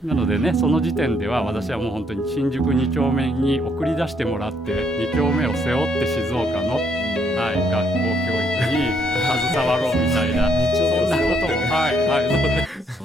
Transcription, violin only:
4.68 C#5
5.12 B4
5.54 C#5
6.36 D#5
6.78 E5
7.16 C#5
7.54 D#5
7.96 E5
8.75 F#5
9.54 D#5
9.93 C#5
10.33 D#5
11.12 E5
11.50 F#5
11.89 D#5
12.30 E5

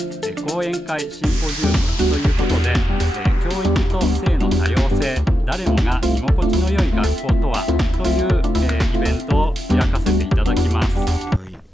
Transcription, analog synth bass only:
1.24 E2
1.63 E2
1.99 D2
2.25 D2
2.50 E2
3.00 E2
3.65 E2
4.01 D2
4.26 E2
4.51 E2
4.91 G2
5.16 D2
5.27 D2
5.66 D2
6.03 C2
6.28 C2
6.53 D2
7.04 D2
7.68 D2
8.05 C2
8.30 D2
8.55 D2
9.06 D2
9.31 E2
9.70 E2
10.06 D2
10.31 D2
10.57 E2
11.07 E2

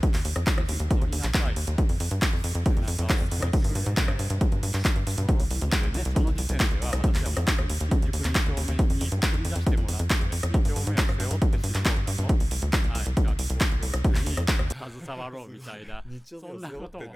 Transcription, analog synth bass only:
0.14 D#2
0.25 D#2
0.36 F2
0.58 D#2
0.69 D#2
0.80 D#2
1.01 D#2
1.12 D#2
1.23 A#1
1.45 D#2
1.56 D#2
1.67 D#2
1.89 F2
2.00 F2
2.11 G2
2.33 F2
2.44 F2
2.55 F2
2.77 F2
2.88 F2
2.99 F2
3.20 F2
3.31 F2
3.42 F2
3.64 G2
3.75 G2
3.86 G#2
4.08 G2
4.19 G2
4.30 G2
4.52 G2
4.63 G2
4.74 G2
4.96 G2
5.07 G2
5.18 G2
5.40 C2
5.51 C2
5.62 D2
5.83 C2
5.94 C2
6.05 C2
6.27 C2
6.38 C2
6.49 C2
6.71 C2
6.82 C2
6.93 C2
7.15 D#2
7.26 D#2
7.37 F2
7.59 D#2
7.70 D#2
7.80 D#2
8.02 D#2
8.13 D#2
8.24 D#2
8.46 D#2
8.57 D#2
8.68 D#2
8.90 F2
9.01 F2
9.12 G2
9.34 F2
9.45 F2
9.56 F2
9.77 F2
9.88 F2
9.99 F2
10.21 F2
10.32 F2
10.43 F2
10.65 G2
10.76 G2
10.87 G#2
11.09 G2
11.20 G2
11.31 G2
11.53 G2
11.64 G2
11.75 G2
11.96 G2
12.07 G2
12.18 G2
12.40 C2
12.51 C2
12.62 D2
12.84 C2
12.95 C2
13.06 C2
13.28 C2
13.39 C2
13.50 C2
13.72 C2
13.83 C2
13.94 C2
14.15 D#2
14.26 D#2
14.37 F2
14.59 D#2

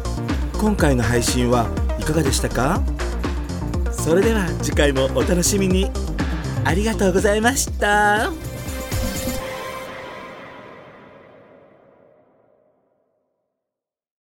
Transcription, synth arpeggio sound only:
0.05 F3
0.17 D3
0.29 C3
0.42 D3
0.54 F3
0.66 A#3
0.79 D#3
0.91 G3
1.03 A#3
1.16 D#4
1.28 A#3
1.40 G3
1.52 D#3
1.65 G3
1.77 A#3
1.89 D#4
2.02 A#3
2.14 G3
2.26 D#3
2.38 G3
2.51 A#3
2.63 D#4
2.75 C3
2.88 D3
3.00 F3
3.12 A#3
3.25 F3
3.37 D3
3.49 C3
3.61 D3
3.74 F3
3.86 A#3
3.98 F3
4.11 D3
4.23 C3
4.35 D3
4.47 F3
4.60 A#3
4.72 C3
4.84 D#3
4.97 G3
5.09 C4
5.21 G3
5.34 D#3
5.46 C3
5.58 D#3
5.70 G3
5.83 C4
5.95 G3
6.07 D#3
6.20 C3
6.32 D#3
6.44 G3
6.57 C4
6.69 C3
6.81 D3
6.93 F3
7.06 A#3
7.18 F3
7.30 D3
7.43 C3
7.55 D3
7.67 F3
7.80 A#3
7.92 F3
8.04 D3
8.17 C3
8.29 D3
8.41 F3
8.53 A#3
8.66 D#3
8.78 G3
8.90 A#3
9.02 D#4
9.15 A#3
9.27 G3
9.39 D#3
9.52 G3
9.64 A#3
9.76 D#4
9.89 A#3
10.01 G3
10.13 D#3
10.25 G3
10.38 A#3
10.50 D#4

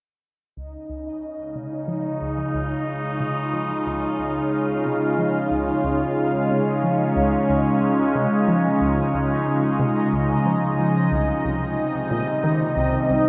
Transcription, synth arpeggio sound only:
0.57 C#2
0.90 C#2
1.56 C3
1.88 F3
2.21 C#2
2.54 C#2
3.20 C3
3.53 F3
3.86 C#2
4.19 C#2
4.85 C3
5.18 F3
5.51 C#2
5.84 C#2
6.50 C3
6.83 F3
7.16 C#2
7.50 C#2
8.15 C3
8.48 F3
8.81 C#2
9.14 C#2
9.80 C3
10.13 C#2
10.46 F3
10.79 F3
11.12 C2
11.45 C2
12.11 A#2
12.44 D#3
12.77 C2
13.10 C2

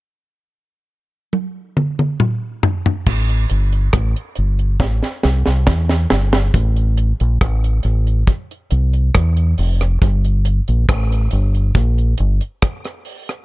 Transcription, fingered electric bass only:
3.07 A1
3.51 G1
3.94 A1
4.38 G1
4.80 A1
5.25 C2
5.47 C2
5.68 E2
6.12 G1
6.54 A1
7.21 A#1
7.42 A1
7.85 A1
8.72 C2
9.16 E2
9.59 F1
10.02 G1
10.69 A#1
10.89 A1
11.33 G1
11.75 A#1
12.20 G1

